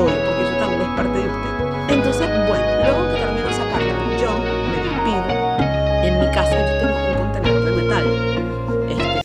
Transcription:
<<
  \new Staff \with { instrumentName = "Tonewheel organ" } { \time 6/8 \key dis \phrygian \tempo 4. = 65 << { <e'' cis'''>2. | <fis'' dis'''>2.~ | <fis'' dis'''>2. | \key des \major r2. |
r2. | } \\ { <b gis''>2.~ | <b gis''>2. | <cis'' ais''>2. | r2. |
r2. | } >> }
  \new Staff \with { instrumentName = "Lead electric guitar" } { \time 6/8 \key dis \phrygian cis''4 r2 | b'8 dis''4 b'8 ais'8 gis'8 | fis'2 r8 fis''8 | \key des \major ees''4. des''4 r8 |
bes'4. r4 f''8 | }
  \new Staff \with { instrumentName = "Felt piano" } { \time 6/8 \key dis \phrygian << { r2. | r2. | r2 ais''16 fis''16 cis''8 | \key des \major r2. |
r2. | } \\ { e8 b8 gis'8 b4 b'8 | gis8 dis'8 fis'8 dis'4 fis'8 | ais8 ais8 ais8 ais4 ais8 | des'8 aes'8 des'8 aes'8 des'8 aes'8 |
bes8 f'8 bes8 f'8 bes8 f'8 | } >> }
  \new Staff \with { instrumentName = "Clean electric guitar" } { \time 6/8 \key dis \phrygian <e gis cis' gis' b'>8 <gis cis' gis' b'>16 <cis' gis' b'>8 <cis' gis' b'>16 <e gis cis' gis' b'>8 <gis cis' gis' b'>16 <cis' gis' b'>8 <cis' gis' b'>16 | <gis, dis fis b dis' gis'>8 <fis b dis' gis'>16 <fis b dis' gis'>8 <fis b dis' gis'>16 <gis, dis fis b dis' gis'>8 <fis b dis' gis'>16 <fis b dis' gis'>8 <fis b dis' gis'>16 | <ais, dis fis cis' dis' ais'>8 <fis cis' dis' ais'>16 <fis cis' dis' ais'>8 <fis cis' dis' ais'>16 <ais, dis fis cis' dis' ais'>8 <fis cis' dis' ais'>16 <fis cis' dis' ais'>8 <fis cis' dis' ais'>16 | \key des \major <des f aes des' ees' aes'>16 <aes des' ees' aes'>8 <aes des' ees' aes'>16 <aes des' ees' aes'>8 <des f aes des' ees' aes'>16 <aes des' ees' aes'>8 <aes des' ees' aes'>16 <aes des' ees' aes'>8 |
<bes, f bes des' f' c''>16 <des' f' c''>8 <bes des' f' c''>16 <bes des' f' c''>8 <bes, f bes des' f' c''>16 <bes des' f' c''>8 <bes des' f' c''>16 <bes des' f' c''>8 | }
  \new Staff \with { instrumentName = "Upright bass" } { \clef bass \time 6/8 \key dis \phrygian e,,4. gis,,4 fis,,8 | gis,,4. fis,,4 gis,,8 | ais,,4. fis,,4 b,,8 | \key des \major des,2~ des,8 aes,,8 |
bes,,2~ bes,,8 ges,,8 | }
>>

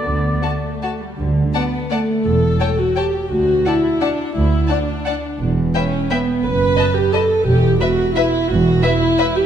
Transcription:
<<
  \new Staff \with { instrumentName = "Violin section" } { \time 3/4 \key d \major \tempo 4 = 171 r4 a''4 a''4 | r4 a''4 a''4 | r4 a''4 a''4 | r4 a''4 a''4 |
r4 a''4 a''4 | r4 g''4 g''4 | r4 a''4 a''4 | r4 e''4 e''4 |
r4 e''4 e''4 | }
  \new Staff \with { instrumentName = "Oboe" } { \time 3/4 \key d \major d''2 r4 | r2. | r2. | r2. |
r2. | r2. | r2. | r2. |
r2. | }
  \new Staff \with { instrumentName = "Violin section" } { \time 3/4 \key d \major r4 fis'4 fis'4 | r4 <d'' fis''>4 <d'' fis''>4 | r4 <cis'' g''>4 <cis'' g''>4 | r4 <d'' fis''>4 <d'' fis''>4 |
r4 <d'' fis''>4 <d'' fis''>4 | r4 <b' e''>4 <b' e''>4 | r4 <b' dis''>4 <b' dis''>4 | r4 <b' e''>4 <b' e''>4 |
r4 <b' e''>4 <b' e''>4 | }
  \new Staff \with { instrumentName = "Viola section" } { \time 3/4 \key d \major b4 a4. g8 | r4 b4 a4 | a'4. fis'8 g'4 | fis'4 e'4 d'4 |
e'4 d'2 | r4 cis'4 b4 | b'4. g'8 a'4 | g'4 fis'4 e'4 |
fis'4 e'4. g'8 | }
  \new Staff \with { instrumentName = "Cello section" } { \clef bass \time 3/4 \key d \major d4 r2 | d4 r2 | e,4 r2 | d,4 r2 |
d,4 r2 | e,4 r2 | fis,4 r2 | e,4 r2 |
e,4 r2 | }
  \new Staff \with { instrumentName = "Double bass section" } { \clef bass \time 3/4 \key d \major d,4 r2 | d,4 r2 | e,,4 r2 | d,4 r2 |
d,4 r2 | e,,4 r2 | fis,,4 r2 | e,,4 r2 |
e,,4 r2 | }
>>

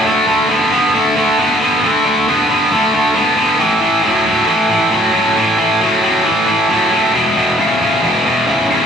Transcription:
\new Staff \with { instrumentName = "Distorted electric guitar" } { \clef bass \time 4/4 \key a \major \tempo 4 = 136 <d a>8 <d a>8 <d b>8 <d b>8 <d a>8 <d a>8 <d b>8 <d b>8 | <d a>8 <d a>8 <d b>8 <d b>8 <d a>8 <d a>8 <d b>8 <d b>8 | <a, e>8 <a, e>8 <a, fis>8 <a, fis>8 <a, e>8 <a, e>8 <a, fis>8 <a, fis>8 | <a, e>8 <a, e>8 <a, fis>8 <a, fis>8 <a, e>8 <a, e>8 <a, fis>8 <a, fis>8 |
<e, b,>8 <e, b,>8 <e, cis>8 <e, cis>8 <e, b,>8 <e, b,>8 <e, cis>8 <e, cis>8 | }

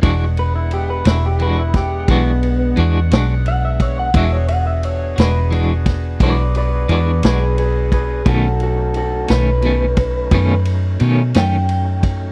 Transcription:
<<
  \new Staff \with { instrumentName = "Clean electric guitar" } { \time 12/8 \key e \mixolydian \tempo 4. = 58 r8 b'16 e'16 g'16 b'16 e'16 g'16 b'16 e'16 g'8 b4 r4 fis''16 e''16 cis''16 fis''16 | e''16 cis''16 fis''16 e''16 cis''8 b'8 r4 <b' d''>8 <b' d''>8 <b' d''>8 <gis' b'>8 <gis' b'>8 <gis' b'>8 | <fis' a'>8 <fis' a'>8 <fis' a'>8 b'2 r4 g''4. | }
  \new Staff \with { instrumentName = "Tonewheel organ" } { \time 12/8 \key e \mixolydian <gis b d' fis''>1. | <b d' fis' gis'>1. | <fis a cis' dis'>1. | }
  \new Staff \with { instrumentName = "Clean electric guitar" } { \time 12/8 \key e \mixolydian <e gis d' fis'>8 r4 <gis d' fis'>8 <e gis d' fis'>8 r8 <e gis d' fis'>8 r8 <e gis d' fis'>8 <gis d' fis'>8 r4 | <e gis d' fis'>8 r4 <gis d' fis'>8 <e gis d' fis'>8 r8 <e gis d' fis'>8 r8 <e gis d' fis'>8 <gis d' fis'>8 r4 | <b, dis a cis'>8 r4 <dis a cis'>8 <b, dis a cis'>8 r8 <b, dis a cis'>8 r8 <b, dis a cis'>8 <dis a cis'>8 r4 | }
  \new Staff \with { instrumentName = "Picked electric bass" } { \clef bass \time 12/8 \key e \mixolydian e,,4. e,,4. b,,4 e,8 b,,4. | e,,4. e,,4. b,,4 e,8 b,,4. | b,,4. b,,4. fis,4 b,8 fis,4. | }
  \new DrumStaff \with { instrumentName = "Drums" } \drummode { \time 12/8 <bd cymr>8 cymr8 cymr8 <cymr sn>8 cymr8 <bd cymr sn>8 <bd cymr>8 cymr8 cymr8 <cymr sn>8 cymr8 <bd cymr>8 | <bd cymr>8 cymr8 cymr8 <cymr sn>8 cymr8 <bd cymr sn>8 <bd cymr>8 cymr8 cymr8 <cymr sn>8 cymr8 <bd cymr>8 | <bd cymr>8 cymr8 cymr8 <cymr sn>8 cymr8 <bd cymr>8 <bd cymr>8 cymr8 cymr8 <cymr sn>8 cymr8 <bd cymr>8 | }
>>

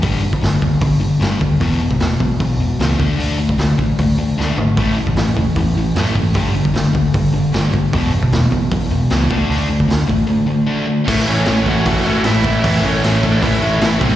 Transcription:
<<
  \new Staff \with { instrumentName = "Lead electric guitar" } { \time 4/4 \key a \major \tempo 4 = 152 r1 | r1 | r1 | r1 |
r1 | r1 | r1 | r8 <cis' cis''>4 <fis' fis''>4. <e' e''>4 |
<e' e''>8 <cis' cis''>8 <cis' cis''>8 <d' d''>8 <e' e''>4. r8 | }
  \new Staff \with { instrumentName = "Distorted electric guitar" } { \clef bass \time 4/4 \key a \major r1 | r1 | r1 | r1 |
r1 | r1 | r1 | <a, e a>2~ <a, e a>8 <a, e a>8 <a, e a>4 |
<a, e a>2~ <a, e a>8 <a, e a>8 <a, e a>8 <c g c'>8 | }
  \new Staff \with { instrumentName = "Distorted electric guitar" } { \clef bass \time 4/4 \key a \major <g, d g>8 <g, d>8 <g, d>8 <g, d>8 <g, d>8 <g, d>8 <g, d g>8 <g, d>8 | <e, b, e>8 <e, b,>8 <e, b,>8 <e, b,>8 <e, b,>8 <e, b,>8 <e, b, e>8 <d a d'>8 | <d a d'>8 <d a>8 <d a>8 <d a>8 <d a>8 <d a>8 <d a d'>8 <d a>8 | <a, e a>8 <a, e>8 <a, e>8 <a, e>8 <a, e>8 <a, e>8 <a, e a>8 <a, e>8 |
<g, d g>8 <g, d>8 <g, d>8 <g, d>8 <g, d>8 <g, d>8 <g, d g>8 <g, d>8 | <e, b, e>8 <e, b,>8 <e, b,>8 <e, b,>8 <e, b,>8 <e, b,>8 <e, b, e>8 <d a d'>8 | <d a d'>8 <d a>8 <d a>8 <d a>8 <d a>8 <d a>8 <d a d'>8 <d a>8 | <a, e a>8 <a, e a>8 <a, e a>8 <a, e a>8 <a, e a>8 <a, e a>8 <a, e a>8 <a, e a>8 |
<a, e a>8 <a, e a>8 <a, e a>8 <a, e a>8 <a, e a>8 <a, e a>8 <a, e a>8 <c g c'>8 | }
  \new Staff \with { instrumentName = "Distorted electric guitar" } { \clef bass \time 4/4 \key a \major r1 | r1 | r1 | <a, e a>8 <a, e>8 <a, e>8 <a, e>8 <a, e>8 <a, e>8 <a, e a>8 <a, e>8 |
<g, d g>8 <g, d>8 <g, d>8 <g, d>8 <g, d>8 <g, d>8 <g, d g>8 <g, d>8 | <e, b, e>8 <e, b,>8 <e, b,>8 <e, b,>8 <e, b,>8 <e, b,>8 <e, b, e>8 <d a d'>8 | <d a d'>8 <d a>8 <d a>8 <d a>8 <d a>8 <d a>8 <d a d'>8 <d a>8 | <a, e a>8 <a, e a>8 <a, e a>8 <a, e a>8 <a, e a>8 <a, e a>8 <a, e a>8 <a, e a>8 |
<a, e a>8 <a, e a>8 <a, e a>8 <a, e a>8 <a, e a>8 <a, e a>8 <a, e a>8 <c g c'>8 | }
  \new Staff \with { instrumentName = "Picked electric bass" } { \clef bass \time 4/4 \key a \major g,,4 g,,8 d,8 g,,4 g,,8 dis,8 | e,,4 e,,8 b,,8 b,,8 e,,8 cis,8 d,8 | d,4 d,8 a,,8 d,4 d,8 gis,,8 | a,,4 a,,8 e,,8 e,8 a,,8 fis,8 gis,,8 |
g,,4 g,,8 d,8 g,,4 g,,8 g,,8 | e,,4 e,,8 b,,8 b,,8 e,,8 cis,8 d,8 | d,4 d,8 a,,8 r2 | a,,8 a,,8 a,,8 a,,8 a,,8 a,,8 a,,8 a,,8 |
a,,8 a,,8 a,,8 a,,8 a,,8 a,,8 a,,8 c,8 | }
  \new DrumStaff \with { instrumentName = "Drums" } \drummode { \time 4/4 <hho bd>8. bd16 <hho sn>8 bd8 <hho bd>4 <hho sn>8 bd8 | <hho bd>8. bd16 <hho sn>8 bd8 <hho bd>4 <hho sn>8 bd8 | hho8. bd16 <hho sn>8 bd8 <hho bd>4 sn8 tomfh8 | <hho bd>8. bd16 <hho sn>8 bd8 <hho bd>4 <hho sn>8 bd8 |
<hho bd>8. bd16 <hho sn>8 bd8 <hho bd>4 <hho sn>8 bd8 | <hho bd>8. bd16 <hho sn>8 bd8 <hho bd>4 <hho sn>8 bd8 | hho8. bd16 <hho sn>8 bd8 r4 r4 | <cymc bd>8 cymc8 <cymc sn>8 <cymc bd>8 <cymc bd>8 cymc8 <cymc sn>8 <cymc bd>8 |
<cymc bd>8 cymc8 <cymc sn>8 <cymc bd>8 <cymc bd>8 cymc8 <cymc sn>8 <cymc bd>8 | }
>>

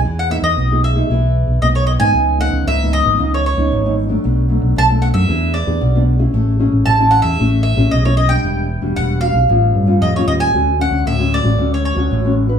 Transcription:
<<
  \new Staff \with { instrumentName = "Mandolin" } { \time 4/4 \key e \major \tempo 4 = 114 r16 fis''16 e''16 dis''8. e''4. dis''16 cis''16 dis''16 gis''16~ | \key cis \minor gis''8 fis''8 e''8 dis''8. cis''16 cis''4 r8 | r4 a''8 fis''16 e''8. d''4 r8 | r4 a''8 fis''16 e''8. e''8 dis''16 cis''16 dis''16 g''16~ |
g''4 fis''8 eis''4. dis''16 cis''16 dis''16 gis''16~ | gis''8 fis''8 e''8 d''8. cis''16 cis''4 r8 | }
  \new Staff \with { instrumentName = "Nylon-string guitar" } { \time 4/4 \key e \major << { r8 <b dis' gis'>8. <b dis' gis'>8 <b dis' gis'>16 <b gis'>8. r16 <b dis' gis'>8. <e b dis'>16~ | \key cis \minor <e b dis'>8 <e b dis'>8. <e b dis'>8 <e b dis'>16 <e b dis'>8 r16 <e b dis'>8 <e b dis'>8 <fis a d'>16~ | <fis a d'>8 <fis a d'>8. <fis a d'>8. <b d' gis'>8 r16 <b d' gis'>8 <b d' gis'>8 <cis' e' gis'>16~ | <cis' e' gis'>8 <cis' e' gis'>8. <cis' e' gis'>8. <cis' e' gis'>8. <cis' e' gis'>8 <cis' e' gis'>8 <g d'>16~ |
<g d'>8 r16 <g d' fis'>8. <g d' fis'>16 r16 <g cis' eis'>8. <g cis' eis'>8 <g cis' eis'>8. | <gis cis' fis'>16 r16 <gis cis' fis'>8. <gis cis' fis'>8 <gis cis' fis'>16 <gis cis' fis'>8. <gis cis' fis'>8 <gis cis' fis'>8 <d' fis' b'>16 | } \\ { e4 b,4 e4 b,4 | cis4 gis,4 cis4 gis,4 | b,4 fis,4 e4 b,4 | a4 e4 a4 e4 |
e4 b,4 a,4 a,4 | d4 a,4 d4 a,4 | } >> }
  \new Staff \with { instrumentName = "Fingered electric bass" } { \clef bass \time 4/4 \key e \major e,8. e,16 b,,4 b,,8. b,,16 b,,8. gis,16 | \key cis \minor cis,8. cis,16 cis,8. gis,,16 cis,8. cis,16 gis,,4 | b,,8. b,,16 b,,8. fis,16 e,8. e,16 b,,4 | a,,8. a,,16 a,,8. e,16 a,,8. a,,16 b,,4 |
e,,8. e,,16 e,,8. b,,16 a,,8 g,8 eis,8 dis,8 | d,8. d,16 d,8. a,,16 d,8. d,16 a,,4 | }
>>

